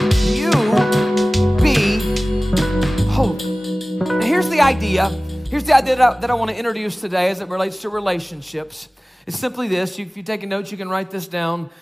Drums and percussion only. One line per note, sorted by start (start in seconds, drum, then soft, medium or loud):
0.11 kick medium
0.11 open hi-hat medium
0.11 tambourine medium
0.11 triangle medium
0.36 tambourine soft
0.52 snare loud
0.52 closed hi-hat medium
0.52 tambourine medium
0.76 snare soft
0.76 tambourine soft
0.92 snare soft
0.92 closed hi-hat medium
0.92 tambourine medium
1.17 closed hi-hat soft
1.17 tambourine soft
1.34 closed hi-hat medium
1.34 tambourine soft
1.58 kick medium
1.58 tambourine soft
1.75 snare loud
1.75 closed hi-hat medium
1.75 tambourine medium
2.00 tambourine soft
2.00 triangle medium
2.16 closed hi-hat medium
2.16 tambourine soft
2.42 tambourine soft
2.57 snare soft
2.57 closed hi-hat medium
2.57 tambourine medium
2.81 snare soft
2.81 tambourine soft
2.98 tambourine medium
3.23 tambourine soft
3.39 tambourine medium
3.39 triangle medium
3.64 tambourine soft
3.81 tambourine soft
4.06 tambourine soft
4.22 tambourine medium
4.46 tambourine soft
4.63 tambourine medium
4.87 tambourine soft
5.05 tambourine medium
5.05 triangle medium
5.29 tambourine soft
5.45 tambourine soft
5.70 tambourine soft
5.86 tambourine medium
6.11 tambourine soft
6.28 tambourine soft
6.53 tambourine soft
6.69 tambourine medium
6.69 triangle soft
6.94 tambourine soft
7.10 tambourine soft
7.34 tambourine soft
7.50 tambourine medium
7.74 tambourine soft
7.91 tambourine soft
8.16 tambourine soft
8.33 tambourine medium
8.57 tambourine soft
8.57 triangle medium
8.74 tambourine medium
8.99 tambourine soft
9.14 tambourine medium
9.40 tambourine soft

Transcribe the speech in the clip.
you be holy. Now, here's the idea. Here's the idea that I, that I want to introduce today as it relates to relationships. It's simply this. If you take a note, you can write this down.